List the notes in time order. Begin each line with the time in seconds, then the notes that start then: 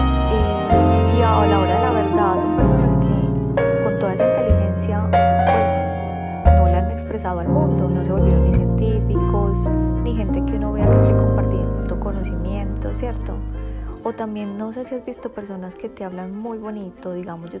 Already playing: C2 D#3 F#3 A#3 C4 A#4 D#5 F#5 G#5
0.39 E2
0.70 F2 D#3 G3 A3 C4 D#4 A4 F5
1.67 A4
1.91 G4
2.13 F4
2.37 D#4
2.58 A#1 C3 C#3 F3 G#3
3.57 A#4 C#5
4.19 C5 D#5
4.49 F2
5.13 C#5 F5
5.39 F#5
5.47 C#5 G5
6.45 D#2 C#5 F5
7.46 C#3 F3
7.50 G3
8.17 C#2 F3 A#3
8.54 A#1
9.15 F4
9.66 D#4
10.29 C#4
10.78 G#2 D#3
10.83 G#1 G3 D#5
10.88 A#3 C4